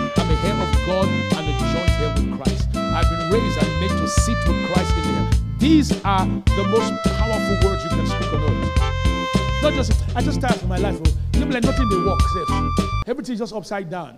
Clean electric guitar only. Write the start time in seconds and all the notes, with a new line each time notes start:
0.44 D3 A3 C4 F4
1.01 D3 A3 C4 F4
1.58 D3 A3 C4 F4
2.16 A2 G3 C4 E4
2.73 A2 G3 C4 E4
3.31 A2 G3 C4 E4
3.88 A2 G3 C4 E4
4.46 A2 G3 C4 E4
5.03 A2 G3 C4 E4
5.60 A2 G3 C4 E4
6.18 A2 G3 C4 E4
6.75 A2 G3 C4 E4
7.33 A2 G3 C4 E4
7.90 A2 G3 C4 E4
8.47 A2 G3 C4 E4
9.04 F3 C4 E4 A4
9.62 F3 C4 E4 A4
10.19 F3 C4 E4 A4
10.76 F3 C4 E4 A4
11.33 E3 B3 D4 G#4
11.90 E3 B3 D4 G#4
12.48 E3 B3 D4 G#4